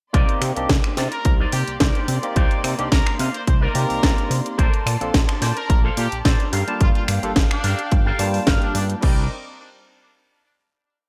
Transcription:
0.13 C2 A#3 C4 D#4 G4 A#4 C5 D5 C6, kick, closed hi-hat
0.29 closed hi-hat
0.41 C3, finger snap, open hi-hat
0.56 C2 A#3 C4 D4 D#4 G4, closed hi-hat
0.69 C2, kick, snare, closed hi-hat
0.84 finger snap, muted clean electric guitar stroke
0.97 C3 D#4 A#4 C5 D5, snare, open hi-hat
1.12 A#4, closed hi-hat
1.25 C2, muted clean electric guitar stroke, kick, closed hi-hat
1.40 D#4 A#4 C5 D5
1.52 C3 G4, open hi-hat
1.68 C2, closed hi-hat
1.80 C2 D#4 A#4 C5 D5, kick, snare, closed hi-hat
1.95 closed hi-hat
2.08 C3, open hi-hat
2.23 A#3 C4 D#4 G4 D5, closed hi-hat
2.36 C2 D#4 A#4 C5 D5, kick, closed hi-hat
2.51 closed hi-hat
2.64 C3, finger snap, open hi-hat
2.78 C2 A#3 C4 D4 D#4 G4, closed hi-hat
2.92 C2 A#4, kick, snare, closed hi-hat
3.06 finger snap, muted clean electric guitar stroke
3.19 C3 D#4 A#4 C5 F5, open hi-hat
3.34 C5, closed hi-hat
3.47 C2 C5, muted clean electric guitar stroke, kick, closed hi-hat
3.61 D#4 A#4 C5 D5
3.74 C3 A#3 C4 D#4 G4 D5, open hi-hat
3.90 C2, open hi-hat
4.02 C2 D#4 A#4 C5 D5, kick, snare, closed hi-hat
4.18 closed hi-hat
4.30 C3, open hi-hat
4.46 closed hi-hat
4.58 A#1 A4 A#4 C5 D5 A5, kick, closed hi-hat
4.74 closed hi-hat
4.86 A#2, finger snap, open hi-hat
5.01 A#1 A#3 C4 D4 F4 A4, closed hi-hat
5.14 A#1, kick, snare, closed hi-hat
5.28 finger snap, muted clean electric guitar stroke
5.41 A#2 A4 A#4 C5 D5, snare, open hi-hat
5.57 A#4, closed hi-hat
5.69 A#1, muted clean electric guitar stroke, kick, closed hi-hat
5.84 A4 A#4 C5 F5
5.97 A#2 G4, open hi-hat
6.12 A#1, closed hi-hat
6.25 A#1 A4 A#4 C5 D5, kick, snare, closed hi-hat
6.40 closed hi-hat
6.52 G2 G4 A4 A#4 F5 G5, open hi-hat
6.67 G3 A#3 D4 F4 A5, closed hi-hat
6.80 G1 F4, kick, closed hi-hat
6.95 F4, closed hi-hat
7.08 G2, finger snap, open hi-hat
7.23 G1 G3 A#3 D4 F4 A4, closed hi-hat
7.36 G1, kick, snare, closed hi-hat
7.50 D4, finger snap, muted clean electric guitar stroke
7.64 G2 G4 A4 A#4 F5, open hi-hat
7.79 closed hi-hat
7.91 G1, muted clean electric guitar stroke, kick, closed hi-hat
8.06 G4 A4 A#4 F5
8.18 G2 G3 A#3 D4 F4 A5, open hi-hat
8.34 open hi-hat
8.47 G1 G4 A4 A#4 F5, kick, snare, closed hi-hat
8.62 D4, closed hi-hat
8.75 G2 D4, open hi-hat
8.90 closed hi-hat
9.01 C2 G3 C4 D4 D#4 A#4 D5 D#5 D6, kick, crash

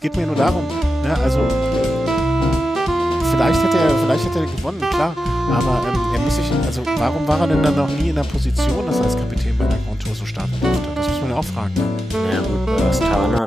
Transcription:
0.02 D4
0.14 A2, ride
0.35 F3 A#3 E4 A4 D5, snare
0.47 E2, hi-hat pedal, ride
0.69 E4, snare, ride
0.82 D2 D4, ride
1.03 ride
1.15 C2 C4, ride
1.37 F3 A#3 E4 A4 D5
1.50 A1, hi-hat pedal, ride
1.61 snare
1.72 E3 A3 D4 G4 C5, snare, ride
1.84 A#1, hi-hat pedal, ride
2.06 E4, snare, ride
2.17 C2, ride
2.40 D3 G3 C4 F4 A#4, snare
2.52 D2, hi-hat pedal, ride
2.75 G4, snare, ride
2.86 E2 F4, ride
2.98 snare
3.10 snare
3.20 C2 E4, ride
3.42 G3 C4 F4 A#4 E5
3.54 G2, hi-hat pedal, ride
3.76 E3 A3 D4 G4 C5, snare
3.88 A2, hi-hat pedal, ride
4.01 snare
4.13 F4, snare
4.23 F2, ride
4.46 snare
4.57 E2, hi-hat pedal, ride
4.80 G4, ride
4.91 D2 F4, ride
5.17 F4
5.25 A#1, ride
5.47 D3 G3 C4 F4 A#4
5.60 F1, hi-hat pedal, ride
5.82 G4, muted upright bass stroke, ride
5.94 A1 F4, ride
6.16 D4, kick, crash
6.28 A#1
6.50 D3 G3 C4 F4 A#4, snare
6.62 D2, hi-hat pedal, ride
6.85 E4, ride
6.96 E2 D4, ride
7.19 muted upright bass stroke
7.30 F#2 C#4, snare, ride
7.53 D#3 G#3 C#4 F#4 A#4, kick
7.65 F#2, hi-hat pedal, ride
7.88 muted upright bass stroke, snare, ride
8.00 C#2, ride
8.22 snare
8.34 B1, ride
8.56 D4, snare
8.68 D2 B3, hi-hat pedal, ride
8.90 F#3 B3 E4 A4 D5, ride
9.02 A1, ride
9.36 B1, ride
9.59 G3 C4 F#4 B4 E5
9.70 G1, ride
10.05 A1, hi-hat pedal, ride
10.28 ride
10.39 B1, ride
10.52 snare
10.62 F#3 B3 E4 F#4 A4 D5, snare
10.74 D2 D4, hi-hat pedal, ride
10.96 D4
11.07 E2, ride
11.41 F#2, ride
11.76 A2 F#3 B3 E4 A4 D5, hi-hat pedal, ride
11.99 ride
12.10 F#2 A3, hi-hat pedal, ride
12.32 F#3 G3 B3 E4 A4 D5, snare, ride
12.44 B1 F#3, ride
12.67 A3
12.78 C2 F#3 B3 C4 E4 A4 D5, hi-hat pedal, ride
12.91 G1
13.00 D1 E4, snare, ride
13.13 D2 E3 A3 D4 G4 C5, ride
13.24 C2
13.35 G1

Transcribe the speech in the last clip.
geht mir nur darum, ne, also äh, vielleicht hätte er, vielleicht hätte er gewonnen, klar, aber ähm, er muss sich, also warum war er denn dann noch nie in der Position, dass er als Kapitän bei einer Grand Tour so starten durfte? Das muss man ja auch fragen dann. Na gut, bei Astana,